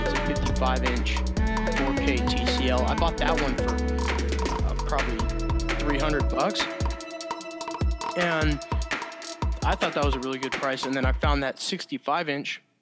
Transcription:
Already playing: analog synth bass E1, ambient pad F#3 E4 G#4 D5, cello D4
0.06 closed hi-hat, percussion blips
0.16 clap, closed hi-hat, percussion blips
0.26 closed hi-hat
0.36 analog synth bass D1, kick, closed hi-hat
0.43 kick, closed hi-hat, cabasa, percussion blips
0.49 kick
0.56 analog synth bass B1, closed hi-hat
0.66 closed hi-hat
0.76 closed hi-hat
0.86 clap, closed hi-hat, percussion blips
0.96 closed hi-hat
1.07 closed hi-hat
1.17 closed hi-hat, percussion blips
1.27 closed hi-hat
1.37 analog synth bass D#1, cello A3, kick, closed hi-hat
1.47 closed hi-hat
1.57 ambient pad D#4, closed hi-hat, percussion blips
1.66 ambient pad A4 B4, closed hi-hat, percussion blips
1.72 closed hi-hat
1.77 cello C#4, clap
1.87 percussion blips
1.97 analog synth bass C#2, kick, closed hi-hat, percussion blips
2.07 cabasa
2.17 cello B3, closed hi-hat
2.27 kick, closed hi-hat, percussion blips
2.37 closed hi-hat
2.48 clap, closed hi-hat, percussion blips
2.58 closed hi-hat, percussion blips
2.68 closed hi-hat
2.78 cello A3, closed hi-hat
2.88 closed hi-hat
2.98 analog synth bass D#1, kick, closed hi-hat, percussion blips
3.08 closed hi-hat
3.18 analog synth bass D#1, cello B3, closed hi-hat
3.28 closed hi-hat, percussion blips
3.31 closed hi-hat
3.35 cello C#4, clap, closed hi-hat
3.38 closed hi-hat
3.42 closed hi-hat
3.45 closed hi-hat
3.48 closed hi-hat
3.58 analog synth bass C#2, cello B3, kick, closed hi-hat, percussion blips
3.68 closed hi-hat, cabasa, percussion blips
3.78 closed hi-hat
3.88 closed hi-hat
3.99 closed hi-hat, percussion blips
4.01 closed hi-hat, percussion blips
4.04 closed hi-hat, percussion blips
4.06 clap, closed hi-hat, percussion blips
4.12 percussion blips
4.15 snare, closed hi-hat, cabasa, percussion blips
4.29 snare, closed hi-hat
4.39 analog synth bass B1, closed hi-hat, percussion blips
4.42 snare, percussion blips
4.46 analog synth bass G#1, closed hi-hat, cabasa, percussion blips
4.49 percussion blips
4.52 percussion blips
4.56 analog synth bass F#1, synth texture E4 E5, kick, closed hi-hat, percussion blips
4.69 ambient pad E4, closed hi-hat
4.79 closed hi-hat, percussion blips
4.89 closed hi-hat
4.99 clap, closed hi-hat
5.09 closed hi-hat
5.19 analog synth bass E1, kick, closed hi-hat, percussion blips
5.27 ambient pad C#5, closed hi-hat
5.40 closed hi-hat
5.50 kick, closed hi-hat, percussion blips
5.60 closed hi-hat
5.70 clap, closed hi-hat
5.80 closed hi-hat
5.90 closed hi-hat, percussion blips
6.00 closed hi-hat
6.10 closed hi-hat
6.20 kick, closed hi-hat, percussion blips
6.30 closed hi-hat
6.40 closed hi-hat
6.50 closed hi-hat
6.60 clap, closed hi-hat, percussion blips
6.70 closed hi-hat
6.80 kick, closed hi-hat
6.85 percussion blips
6.90 closed hi-hat
7.01 closed hi-hat
7.11 closed hi-hat
7.21 closed hi-hat
7.31 closed hi-hat, percussion blips
7.41 closed hi-hat
7.51 closed hi-hat
7.61 closed hi-hat, percussion blips
7.68 closed hi-hat, percussion blips
7.74 percussion blips
7.81 kick, closed hi-hat
7.91 closed hi-hat
8.01 closed hi-hat, percussion blips
8.04 percussion blips
8.06 percussion blips
8.09 closed hi-hat, percussion blips
8.21 clap, closed hi-hat
8.31 closed hi-hat, percussion blips
8.41 kick, closed hi-hat
8.52 closed hi-hat
8.62 closed hi-hat
8.72 kick, percussion blips
8.82 closed hi-hat
8.92 clap, closed hi-hat
9.02 closed hi-hat, percussion blips
9.12 closed hi-hat
9.22 closed hi-hat
9.25 closed hi-hat
9.27 closed hi-hat
9.30 closed hi-hat
9.32 closed hi-hat
9.42 kick, closed hi-hat, percussion blips
9.52 closed hi-hat
9.62 kick, closed hi-hat
9.72 closed hi-hat, percussion blips
9.82 clap, closed hi-hat
9.93 closed hi-hat
10.03 kick, closed hi-hat
10.13 percussion blips
10.23 closed hi-hat
10.33 closed hi-hat
10.43 closed hi-hat, percussion blips
10.53 clap, closed hi-hat
10.63 closed hi-hat
10.73 closed hi-hat
10.83 closed hi-hat, percussion blips
10.93 closed hi-hat
11.03 kick
11.23 kick

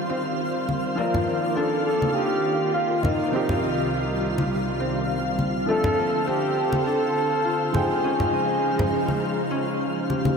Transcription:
Already playing: string machine D#3 G3 F4 C5, grand piano F3 D#4 G4 C5, harp C#4 D#4 F4, synth texture F4 F5
0.10 harp C4
0.69 high conga
0.95 grand piano F3 C4 D5, harp A#3, string machine A#3 D5, flugelhorn F4
0.99 grand piano D#3 A#4
1.14 low conga
1.27 harp C4
1.56 harp D4, flugelhorn A4
1.85 flugelhorn A4
2.02 high conga
2.15 harp D#4, flugelhorn G4
2.74 harp F4, flugelhorn F4
3.03 harp A#3, flugelhorn D#4, high conga, low conga
3.31 string machine C2 G3, grand piano C3 F3 A#3 C4, harp C4
3.35 grand piano D#4 G4
3.49 low conga
3.62 harp D#4
4.38 high conga
4.80 harp C4
5.39 high conga
5.66 string machine D3 A4 C5, grand piano F3 C4, harp A3, flugelhorn A4
5.70 grand piano D4 A4
5.84 low conga
5.98 harp A#3
6.27 harp C4, flugelhorn G4
6.73 high conga
6.86 harp D4, flugelhorn A4
7.45 harp F4
7.72 string machine C#3 F3 G#3 D#4, grand piano F3 D#4 C5, harp C4, flugelhorn G#4, high conga, low conga
7.77 grand piano G5
8.04 harp C#4
8.20 low conga
8.33 harp D#4
8.79 low conga
9.08 high conga
9.51 harp C#4
10.10 harp G4, high conga
10.25 high conga

